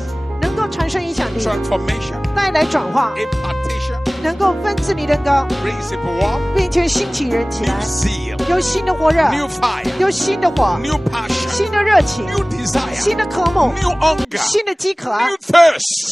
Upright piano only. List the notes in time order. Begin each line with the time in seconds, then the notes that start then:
Already playing: G#3 C4 C#4 F4
0.08 A#4
0.29 G#4
0.43 A#3 C#4 F4 G4
1.52 A#3 C#4 F4 G4
1.89 A#3 C4 D#4 G5
4.42 A#3 C4 D#4 F4
4.78 B3 D#4 E4 G4
4.86 G#4
6.22 A#3 C#4 E4 G#4
7.31 A#3 C#4 E4 G#4
7.66 A#3 C#4 D#4 F#4
10.19 A#3 C#4 D#4 F#4
10.56 B3 C4 E4 G4
12.01 A#3 C4 D#4 F#4
13.09 A#3 C4 D#4 G#4
13.46 A#3 D4 F4 G4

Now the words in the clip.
能够产生影响力，transformation, 带来转化，impartation, 能够分赐你人高，raise people up, 并且兴起人起 new 来，zeal, 有新的火热，new fire, 有新的火，new passion, 新的热情，new desire, 新的渴慕，new hunger, 新的饥渴，new thirst.